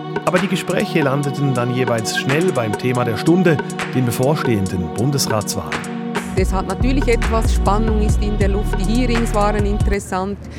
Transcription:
Already playing: string section D#3 F#3 A#3 F#4
0.16 cross-stick
0.27 closed hi-hat
0.37 clap, closed hi-hat
0.70 closed hi-hat
0.80 closed hi-hat
1.02 cross-stick
1.23 closed hi-hat
1.55 closed hi-hat
1.87 cross-stick
1.98 closed hi-hat
2.09 closed hi-hat
2.30 clap
2.41 closed hi-hat
2.48 closed hi-hat
2.55 closed hi-hat
2.73 cross-stick, closed hi-hat
2.95 closed hi-hat
3.27 closed hi-hat
3.59 cross-stick
3.70 closed hi-hat
3.80 clap, closed hi-hat
4.13 closed hi-hat
4.23 closed hi-hat
4.45 cross-stick
4.66 closed hi-hat
4.98 closed hi-hat
5.30 cross-stick
5.41 closed hi-hat
5.52 closed hi-hat
5.73 clap
5.84 closed hi-hat
6.16 cross-stick, clap, open hi-hat
6.37 808-style bass D#1, string section D#3 F#4, kick, closed hi-hat
6.70 closed hi-hat
6.80 808-style bass D#1
7.02 cross-stick
7.13 closed hi-hat
7.23 808-style bass D#2, clap, closed hi-hat
7.34 808-style bass D#1
7.45 808-style bass A#1, kick
7.56 closed hi-hat
7.66 808-style bass D#1, closed hi-hat
7.87 808-style bass A#1, cross-stick
8.09 808-style bass D#1, kick, closed hi-hat
8.41 808-style bass D#1, kick, closed hi-hat
8.73 cross-stick
8.84 closed hi-hat
8.95 closed hi-hat
9.16 clap
9.27 closed hi-hat
9.34 closed hi-hat
9.41 closed hi-hat
9.59 808-style bass D#1, kick, cross-stick, closed hi-hat
9.80 808-style bass D#1, string section D#3 F#3 A#3, kick, closed hi-hat

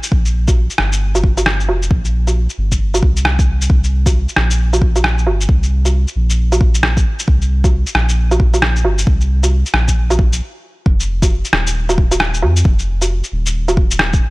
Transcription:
0.03 shaker
0.12 sub bass A#1, kick
0.25 shaker
0.48 kick, low woodblock, shaker
0.70 shaker
0.78 sub bass G1, cross-stick
0.92 shaker
1.15 low woodblock, shaker
1.24 kick
1.37 low woodblock, shaker
1.46 cross-stick
1.60 shaker
1.68 sub bass F1, low woodblock
1.83 shaker
1.91 sub bass A#1, kick
2.05 shaker
2.27 low woodblock, shaker
2.49 shaker
2.58 sub bass G1
2.72 kick, shaker
2.94 low woodblock, shaker
3.03 sub bass C2, kick
3.17 shaker
3.25 cross-stick
3.39 kick, shaker
3.61 shaker
3.70 sub bass C2, kick
3.84 shaker
4.06 kick, low woodblock, shaker
4.29 shaker
4.36 sub bass A#1, cross-stick
4.51 shaker
4.73 low woodblock, shaker
4.82 kick
4.96 low woodblock, shaker
5.04 cross-stick
5.18 shaker
5.26 sub bass G1, low woodblock
5.41 shaker
5.49 sub bass C2, kick
5.63 shaker
5.85 low woodblock, shaker
6.08 shaker
6.16 sub bass A#1
6.30 shaker
6.52 low woodblock, shaker
6.61 kick
6.75 shaker
6.83 cross-stick
6.97 kick, shaker
7.19 shaker
7.28 sub bass C2, kick
7.42 shaker
7.64 kick, low woodblock, shaker
7.87 shaker
7.95 sub bass A#1, cross-stick
8.09 shaker
8.31 low woodblock, shaker
8.40 kick
8.54 low woodblock, shaker
8.62 cross-stick
8.76 shaker
8.84 sub bass G1, low woodblock
8.98 shaker
9.07 sub bass C2, kick
9.21 shaker
9.43 low woodblock, shaker
9.66 shaker
9.73 sub bass A#1, cross-stick
9.88 kick, shaker
10.10 low woodblock, shaker
10.19 kick
10.33 shaker
10.86 sub bass F1, kick
11.00 shaker
11.22 kick, low woodblock, shaker
11.45 shaker
11.52 sub bass D#1, cross-stick
11.67 shaker
11.89 low woodblock, shaker
11.98 kick
12.11 low woodblock, shaker
12.20 cross-stick
12.34 shaker
12.42 sub bass F2, low woodblock
12.56 shaker
12.65 sub bass F1, kick
12.79 shaker
13.02 low woodblock, shaker
13.24 shaker
13.32 sub bass D#1
13.46 shaker
13.68 low woodblock, shaker
13.77 kick
13.91 shaker
13.99 cross-stick
14.13 kick, shaker

